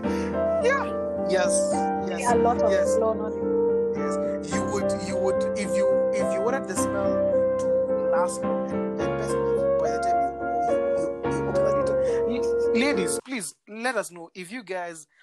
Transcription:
0.03 E2 E3 G3 D4 E4 A#4
0.32 G3 D4 E4 C5 E5
0.59 G3 D4 E4 A#4 D5
0.87 G3 D4 E4 A4
1.16 G3 D4 E4 G4 D5
1.44 G3 D4 E4 C5
1.71 G3 D4 E4 A#4 G5
2.00 G3 D4 E4 A#4
2.27 E2 E3 G3 D4 E4 A#4
2.55 G3 D4 E4 A#4 D5
2.84 G3 D4 E4 A4 C5
3.12 G3 D4 E4 A#4 C5
3.40 G3 D4 E4 A4
3.68 G3 D4 E4 A#4
3.95 G3 D4 E4 A4 D5
4.24 G3 D4 E4 A4
4.51 C2 G2 G3 C4 E4 C5
4.78 G3 C4 E4 G4 D5
5.07 G3 C4 E4 C5 D5
5.35 G3 C4 E4 A4
5.63 G3 C4 E4 C5
5.91 G3 C4 E4 A#4
6.19 G3 C4 E4 C5 E5
6.48 G3 C4 E4 G4
6.76 C2 G2 G3 C4 E4 C5
7.03 G3 C4 E4 C5 D5
7.31 G3 C4 E4 C5
7.59 G3 C4 E4 A#4
7.87 G3 C4 E4 A4 C5
8.15 G3 C4 E4 C5
8.42 G3 C4 E4 C5
8.71 G3 C4 E4 A4
8.99 C#2 C#3 A#3 C#4 F4 C#5
9.28 A#3 C#4 F4 A#4 C5
9.56 A#3 C#4 F4 C#5
9.84 A#3 C#4 F4 C#5 F5
10.11 A#3 C#4 F4 C#5
10.40 A#3 C#4 F4 C#5 F5
10.67 A#3 C#4 F4 C#5
10.95 A#3 C#4 F4 C#5
11.23 C#2 C#3 A#3 C#4 F4 A#4
11.51 A#3 C#4 F4 G4 C#5
11.80 A#3 C#4 F4 C5 C#5
12.08 A#3 C#4 F4 A#4 E5
12.36 A#3 C#4 F4 A#4
12.63 A#3 C#4 F4 C#5
12.91 A#3 C#4 F4 A4

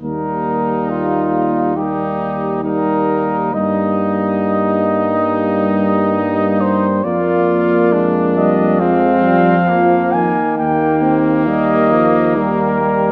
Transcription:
0.02 D#2 G3 A#3 D#4 A#4
0.90 F4
1.76 G3 A#3 D#4 G4
2.63 G3 A#3 D#4 A#4
3.54 G2 G3 A#3 D#4 D#5
6.61 C5
7.04 F2 A#3 F4 D5
7.93 G#3 D4
8.37 G3 D#5
8.80 F3 G#3 C4 F5
9.25 G3
9.69 F3 A#3
10.13 D#3 G#5
10.58 D#2 A#3 G5
11.02 C4
11.46 G3 A#3 D#5
11.92 F3
12.36 D#3 G3 A#4
12.80 G3

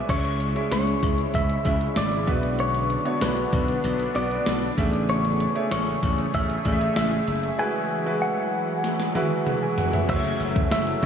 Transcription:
Already playing: G#3 D4 E4 G#4 B4 D5 E5 G#5 B5 C#6
0.09 C#2 C#3 G#3 C#4 E4 C#5, kick, closed hi-hat, crash
0.25 closed hi-hat
0.40 closed hi-hat
0.55 G#3 C#4 E4 E5, closed hi-hat
0.71 C#2 C#5, snare, closed hi-hat
0.87 closed hi-hat
1.03 C#2, kick, closed hi-hat
1.18 closed hi-hat
1.34 C#2 E5, kick, closed hi-hat
1.49 closed hi-hat
1.65 C#2 C#3 G#3 E4 E5, kick, closed hi-hat
1.81 closed hi-hat
1.96 G#1 D5, snare, closed hi-hat
2.12 closed hi-hat
2.27 B1 D3 B3 D4 F#4 B4, kick, closed hi-hat
2.43 closed hi-hat
2.59 C#5, closed hi-hat
2.74 closed hi-hat
2.90 closed hi-hat
3.05 B3 D4 F#4 C#5, closed hi-hat
3.21 B1 B4, snare, closed hi-hat
3.37 closed hi-hat
3.53 B1, kick, closed hi-hat
3.68 closed hi-hat
3.84 B1, closed hi-hat
3.99 closed hi-hat
4.15 B1 B3 D4 F#4 B4 D5, closed hi-hat
4.22 D5
4.31 closed hi-hat
4.46 B1, snare, closed hi-hat
4.62 closed hi-hat
4.77 A1 C#3 A3 E4 G#4 E5, kick, closed hi-hat
4.93 closed hi-hat
5.09 C#5, closed hi-hat
5.25 closed hi-hat
5.40 closed hi-hat
5.55 A3 E4 G#4 C#5, closed hi-hat
5.71 A1 C#5, snare, closed hi-hat
5.87 closed hi-hat
6.03 A1, kick, closed hi-hat
6.18 closed hi-hat
6.34 A1 E5, kick, closed hi-hat
6.50 closed hi-hat
6.65 A1 A3 E4 G#4 D5, kick, closed hi-hat
6.72 E5
6.81 closed hi-hat
6.96 A1 E5, snare, closed hi-hat
7.12 closed hi-hat
7.28 F#1, closed hi-hat
7.43 closed hi-hat
7.58 E3 F#3 G#3 E4 F#4 B4 G#5
8.05 F#3 E4 F#4 B4
8.12 G#3
8.22 F#5
8.84 snare
9.00 snare
9.15 G#3 E4 F#4 B4, high tom
9.47 mid tom
9.62 B4 G#5
9.78 F#5, floor tom
9.93 G#4 E5, floor tom
10.09 F#1 F#3 A3 C#4 E4 F#4 A4 C5 E5, kick, closed hi-hat, crash
10.16 C#5
10.25 closed hi-hat
10.40 F#1, closed hi-hat
10.56 kick, closed hi-hat
10.71 F#1 E5, snare, closed hi-hat, tambourine
10.87 F#3 E4 A4, closed hi-hat
11.02 F#2 A3 C#4 E4, kick, closed hi-hat

